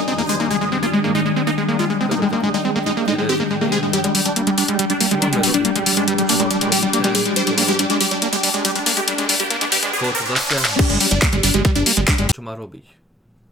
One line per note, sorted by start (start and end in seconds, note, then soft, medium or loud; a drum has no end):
0.00 3.93 D#3 medium
0.00 3.92 G3 medium
0.00 3.92 D4 medium
0.00 1.66 G#5 medium
0.00 3.93 D#6 medium
0.08 0.14 C4 medium
0.08 0.14 D#4 medium
0.18 0.22 A#3 loud
0.18 0.25 D#4 medium
0.29 0.35 G#3 medium
0.29 0.36 C5 medium
0.40 0.49 A#3 medium
0.40 0.46 D#4 medium
0.51 0.56 G#3 loud
0.51 0.57 G#4 medium
0.61 0.65 G#3 medium
0.61 0.68 G#3 medium
0.72 0.79 G#3 medium
0.72 0.78 C4 medium
0.83 0.86 A#3 loud
0.83 0.89 F4 medium
0.93 0.99 G#3 medium
0.93 1.00 G#3 medium
1.04 1.11 G#3 medium
1.04 1.13 A#3 medium
1.15 1.21 G#3 loud
1.15 1.21 D#4 medium
1.26 1.29 G#3 medium
1.26 1.32 G#3 medium
1.36 1.43 G#3 medium
1.36 1.42 C4 medium
1.47 1.51 A#3 loud
1.47 1.54 D#4 medium
1.53 9.93 G5 medium
1.58 1.64 G#3 medium
1.68 1.75 G#3 medium
1.68 1.77 A#3 medium
1.79 1.85 G#3 loud
1.79 1.86 F4 medium
1.90 1.93 G#3 medium
1.90 1.96 G#3 medium
2.01 2.07 G#3 medium
2.01 2.07 C4 medium
2.11 2.15 A#3 loud
2.11 2.18 D#4 loud
2.22 2.28 G#3 medium
2.22 2.29 G#3 medium
2.33 2.39 G#3 medium
2.33 2.42 A#3 medium
2.43 2.49 G#3 loud
2.43 2.50 G#3 medium
2.54 2.58 G#3 medium
2.54 2.61 D#4 loud
2.65 2.71 G#3 medium
2.65 2.71 C4 medium
2.76 2.82 G#3 medium
2.76 2.79 A#3 loud
2.86 2.92 G#3 medium
2.86 2.93 D#4 medium
2.97 3.04 G#3 medium
2.97 3.06 A#3 medium
3.08 3.14 G#3 loud
3.08 3.14 D#4 medium
3.18 3.22 G#3 medium
3.18 3.25 G#3 medium
3.29 3.35 C4 medium
3.29 3.36 G4 loud
3.40 3.46 G#3 medium
3.40 3.43 A#3 loud
3.51 3.56 G#3 medium
3.51 3.57 G#3 medium
3.61 3.68 G#3 medium
3.61 3.70 A#3 medium
3.72 3.78 G#3 loud
3.72 3.79 G#4 medium
3.83 3.86 G#3 medium
3.83 3.89 G#3 medium
3.93 3.99 G3 medium
3.93 9.93 G3 medium
3.93 9.93 D4 medium
3.93 4.00 G4 loud
3.93 closed hi-hat medium
3.93 riser medium
4.04 4.11 G3 medium
4.04 4.13 G#3 medium
4.04 closed hi-hat medium
4.12 4.21 G3 loud
4.12 4.21 G3 medium
4.12 9.93 G4 medium
4.12 open hi-hat loud
4.25 4.29 G3 medium
4.25 4.32 D4 medium
4.25 closed hi-hat medium
4.36 4.43 G3 medium
4.36 4.42 A#3 medium
4.36 closed hi-hat medium
4.47 4.54 G3 medium
4.47 4.51 G#3 loud
4.47 closed hi-hat soft
4.58 4.64 G3 medium
4.58 4.64 D4 medium
4.58 open hi-hat loud
4.68 4.75 G3 medium
4.68 4.77 G#3 medium
4.68 closed hi-hat medium
4.79 4.85 G3 loud
4.79 4.86 G3 medium
4.79 closed hi-hat medium
4.90 4.93 G3 medium
4.90 4.96 D4 loud
4.90 closed hi-hat medium
5.01 5.07 G3 medium
5.01 5.07 A#3 medium
5.01 open hi-hat loud
5.11 5.18 G3 medium
5.11 5.15 G#3 loud
5.11 closed hi-hat medium
5.22 5.28 G3 medium
5.22 5.29 D4 medium
5.22 closed hi-hat medium
5.33 5.39 G3 medium
5.33 5.42 G#3 medium
5.33 closed hi-hat medium
5.43 5.49 G3 loud
5.43 5.50 G3 medium
5.43 open hi-hat loud
5.54 5.58 G3 medium
5.54 5.61 D4 medium
5.54 closed hi-hat medium
5.65 5.71 G3 medium
5.65 5.71 A#3 medium
5.65 closed hi-hat medium
5.76 5.82 G3 medium
5.76 5.79 G#3 loud
5.76 closed hi-hat medium
5.86 5.92 G3 medium
5.86 5.93 G3 medium
5.86 open hi-hat loud
5.96 6.06 G#3 medium
5.96 6.04 D4 medium
5.96 9.93 D6 medium
5.96 closed hi-hat soft
6.08 6.14 G3 loud
6.08 6.14 G3 medium
6.08 closed hi-hat medium
6.18 6.22 G3 medium
6.18 6.25 G3 medium
6.18 closed hi-hat medium
6.29 6.35 A#3 medium
6.29 6.36 D4 medium
6.29 open hi-hat loud
6.40 6.46 G3 medium
6.40 6.43 G#3 loud
6.40 closed hi-hat medium
6.51 6.57 G3 medium
6.51 6.57 D4 medium
6.51 closed hi-hat medium
6.61 6.68 G3 medium
6.61 6.70 G#3 medium
6.61 closed hi-hat medium
6.72 6.78 G3 loud
6.72 6.79 G4 medium
6.72 open hi-hat loud
6.83 6.86 G3 medium
6.83 6.89 G3 medium
6.83 closed hi-hat medium
6.93 7.00 G3 medium
6.93 6.99 A#3 medium
6.93 closed hi-hat medium
7.04 7.11 G3 medium
7.04 7.08 G#3 loud
7.04 closed hi-hat medium
7.15 7.21 G3 medium
7.15 7.21 G#4 medium
7.15 open hi-hat loud
7.26 7.32 G3 medium
7.26 7.34 G#3 medium
7.26 closed hi-hat medium
7.36 7.42 G3 loud
7.36 7.43 C5 medium
7.36 closed hi-hat medium
7.47 7.51 G3 medium
7.47 7.54 D4 medium
7.47 closed hi-hat medium
7.58 7.64 A#3 medium
7.58 7.64 D4 medium
7.58 open hi-hat loud
7.68 7.72 G#3 loud
7.68 7.75 G4 medium
7.68 closed hi-hat soft
7.79 7.85 G3 medium
7.79 7.86 D4 medium
7.79 closed hi-hat medium
7.90 7.99 G#3 medium
7.90 7.96 D4 medium
7.90 closed hi-hat medium
8.01 8.06 G3 loud
8.01 8.07 G4 loud
8.01 open hi-hat loud
8.11 8.15 G3 medium
8.11 8.18 D4 medium
8.11 closed hi-hat soft
8.22 8.28 A#3 medium
8.22 8.29 D4 medium
8.22 closed hi-hat medium
8.33 8.36 G#3 loud
8.33 8.39 G4 medium
8.33 closed hi-hat medium
8.43 8.49 G3 medium
8.43 8.50 D4 medium
8.43 open hi-hat loud
8.54 8.63 G#3 medium
8.54 8.61 D4 medium
8.54 closed hi-hat medium
8.65 8.71 G3 loud
8.65 8.71 G4 medium
8.65 closed hi-hat medium
8.76 8.79 G3 medium
8.76 8.82 D4 medium
8.76 closed hi-hat soft
8.86 8.92 A#3 medium
8.86 8.93 D4 medium
8.86 open hi-hat loud
8.97 9.01 G#3 loud
8.97 9.04 G4 medium
8.97 closed hi-hat medium
9.08 9.14 G3 medium
9.08 9.14 D4 medium
9.08 closed hi-hat medium
9.18 9.27 G#3 medium
9.18 9.25 D4 medium
9.18 closed hi-hat soft
9.29 9.35 G3 loud
9.29 9.36 D4 medium
9.29 open hi-hat loud
9.40 9.43 G3 medium
9.40 9.46 G4 medium
9.40 closed hi-hat medium
9.50 9.56 A#3 medium
9.50 9.57 D4 medium
9.50 closed hi-hat medium
9.61 9.65 G#3 loud
9.61 9.68 D4 medium
9.61 closed hi-hat medium
9.72 9.78 G3 medium
9.72 9.78 G4 medium
9.72 open hi-hat loud
9.83 9.92 G#3 medium
9.83 9.89 D4 medium
9.83 closed hi-hat medium
9.93 10.00 G#4 medium
10.04 10.11 D4 medium
10.15 10.21 A#4 loud
10.26 10.32 D4 medium
10.36 10.43 D4 medium
10.36 snare medium
10.47 10.54 D4 medium
10.47 snare medium
10.58 10.64 C5 medium
10.65 10.75 D4 medium
10.65 snare loud
10.79 10.85 G3 medium
10.79 12.32 G3 medium
10.79 12.32 D4 medium
10.79 10.86 G4 loud
10.79 kick loud
10.79 closed hi-hat medium
10.79 crash loud
10.90 10.97 G1 medium
10.90 10.96 G3 medium
10.90 10.99 G#3 medium
10.90 closed hi-hat medium
11.00 11.06 G3 loud
11.00 11.07 G3 medium
11.00 open hi-hat loud
11.11 11.19 G1 medium
11.11 11.15 G3 medium
11.11 11.18 D4 medium
11.11 closed hi-hat medium
11.22 11.29 G3 medium
11.22 11.28 A#3 medium
11.22 kick loud
11.22 clap loud
11.22 closed hi-hat medium
11.33 11.40 G1 medium
11.33 11.39 G3 medium
11.33 11.36 G#3 loud
11.33 closed hi-hat medium
11.43 11.51 G1 medium
11.43 11.49 G3 medium
11.43 11.50 D4 loud
11.43 open hi-hat loud
11.54 11.62 G1 medium
11.54 11.61 G3 medium
11.54 11.63 G#3 medium
11.54 closed hi-hat medium
11.65 11.71 G3 loud
11.65 11.71 G3 medium
11.65 kick loud
11.65 closed hi-hat medium
11.75 11.83 G1 medium
11.75 11.79 G3 medium
11.75 11.82 D4 loud
11.75 closed hi-hat medium
11.86 11.93 G3 medium
11.86 11.92 A#3 medium
11.86 open hi-hat loud
11.97 12.04 G1 medium
11.97 12.04 G3 medium
11.97 12.01 G#3 loud
11.97 closed hi-hat medium
12.08 12.14 G3 medium
12.08 12.14 D4 loud
12.08 kick loud
12.08 clap loud
12.08 closed hi-hat medium
12.18 12.26 G1 medium
12.18 12.25 G3 medium
12.18 12.27 G#3 medium
12.18 closed hi-hat medium